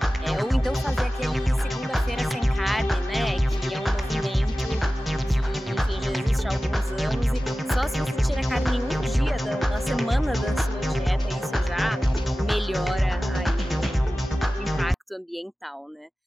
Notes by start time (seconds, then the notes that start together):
Already playing: C3 G3 C4 G4 D5 C6
0.02 C2, kick, snare, clap, shaker
0.15 finger snap, shaker
0.26 G1 D#3, open hi-hat, shaker
0.39 C3, shaker
0.50 C2 C3, kick, shaker
0.63 snare, shaker
0.74 C3, open hi-hat, shaker
0.87 C2 D#3, shaker
0.98 kick, snare, clap, shaker
1.12 shaker
1.22 G1 D#3, open hi-hat, shaker
1.35 C3, shaker
1.46 C3, kick, shaker
1.59 G1, clap, shaker
1.70 C3, open hi-hat, shaker
1.83 D#3, shaker
1.94 C2, kick, snare, clap, shaker
1.95 shaker
2.07 snare, shaker
2.18 G1 D#3, open hi-hat, shaker
2.31 C3, finger snap, shaker
2.42 C2 C3, kick, shaker
2.56 shaker
2.66 C3, snare, open hi-hat, shaker
2.79 C2 D#3, closed hi-hat, shaker
2.90 kick, snare, clap, shaker
3.02 closed hi-hat, shaker
3.14 G1 D#3, open hi-hat, shaker
3.27 C3, shaker
3.38 C3, kick, shaker
3.51 G1, snare, shaker
3.62 C3, snare, open hi-hat, shaker
3.75 D#3, shaker
3.86 C2, kick, snare, clap, shaker
3.99 finger snap, shaker
4.09 G1 D#3, open hi-hat, shaker
4.11 shaker
4.22 C3, shaker
4.34 C2 C3, kick, shaker
4.47 snare, shaker
4.58 C3, open hi-hat, shaker
4.70 C2 D#3, shaker
4.82 kick, snare, clap, shaker
4.96 shaker
5.06 G1 D#3, open hi-hat, shaker
5.18 C3, shaker
5.30 C3, kick, shaker
5.43 G1, clap, shaker
5.54 D3, open hi-hat, shaker
5.66 A#2, shaker
5.78 C2 C3, kick, snare, clap, shaker
5.90 snare, shaker
6.02 G1 C3, open hi-hat, shaker
6.14 C3, finger snap, shaker
6.26 C2 C3 C4, kick, shaker
6.39 cross-stick, shaker
6.50 C3, snare, open hi-hat, shaker
6.61 C2 D#3 F5, closed hi-hat, shaker
6.74 kick, cross-stick, snare, clap, shaker
6.87 closed hi-hat, shaker
6.98 G1 D#3, open hi-hat, shaker
7.11 C3, cross-stick, shaker
7.22 C3, kick, shaker
7.34 G1, snare, shaker
7.46 C3, cross-stick, snare, open hi-hat, shaker
7.59 D#3, shaker
7.70 C2, kick, snare, clap, shaker
7.83 finger snap, cross-stick, shaker
7.94 G1 D#3, open hi-hat, shaker
8.07 C3, shaker
8.18 C2 C3, kick, cross-stick, shaker
8.31 snare, shaker
8.42 C3, open hi-hat, shaker
8.55 C2 D#3, cross-stick, shaker
8.66 kick, snare, clap, shaker
8.80 shaker
8.90 G1 D#3, cross-stick, open hi-hat, shaker
9.03 C3, shaker
9.14 C3, kick, shaker
9.27 G1, cross-stick, clap, shaker
9.38 C3, open hi-hat, shaker
9.51 D#3, shaker
9.62 C2, kick, cross-stick, snare, clap, shaker
9.75 snare, shaker
9.86 G1 D#3, open hi-hat, shaker
9.99 C3, finger snap, cross-stick, shaker
10.10 C2 C3, kick, shaker
10.23 shaker
10.34 C3, cross-stick, snare, open hi-hat, shaker
10.47 C2 D#3, closed hi-hat, shaker
10.58 kick, snare, clap, shaker
10.70 cross-stick, closed hi-hat, shaker
10.82 G1 D#3, open hi-hat, shaker
10.95 C3, shaker
11.06 C3, kick, cross-stick, shaker
11.19 G1, snare, shaker
11.30 C3, snare, open hi-hat, shaker
11.43 D#3, cross-stick, shaker
11.54 C2, kick, snare, clap, shaker
11.67 finger snap, shaker
11.78 G1 D#3, cross-stick, open hi-hat, shaker
11.91 C3, shaker
12.02 C2 C3, kick, snare, shaker
12.14 cross-stick, snare, shaker
12.26 C3, open hi-hat, shaker
12.39 C2 D#3, shaker
12.50 kick, cross-stick, snare, clap, shaker
12.63 shaker
12.74 G1 D#3, open hi-hat, shaker
12.87 C3, finger snap, cross-stick, shaker
12.98 C3, kick, shaker
13.10 C2, clap, shaker
13.22 C3, cross-stick, open hi-hat, shaker
13.34 D#3, snare, shaker
13.46 G1, kick, snare, clap, shaker
13.58 snare, shaker
13.70 C2 D#3, snare, open hi-hat, shaker
13.82 C3, snare, shaker
13.83 shaker
13.94 C2 C3 G4, kick, shaker
14.07 cross-stick, shaker
14.18 C3, snare, open hi-hat, shaker
14.31 C2 D#3, closed hi-hat, shaker
14.42 kick, cross-stick, snare, clap, shaker
14.54 closed hi-hat, shaker
14.66 G1 D#3, open hi-hat, shaker
14.79 C3, cross-stick, shaker
14.90 C3, kick, shaker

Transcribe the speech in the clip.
É, ou então fazer aquele segunda-feira sem carne, né? Que é um movimento que, enfim, já existe há alguns anos. E só se você tira carne um dia da, da semana da sua dieta, isso já melhora aí o, o, o impacto ambiental, né?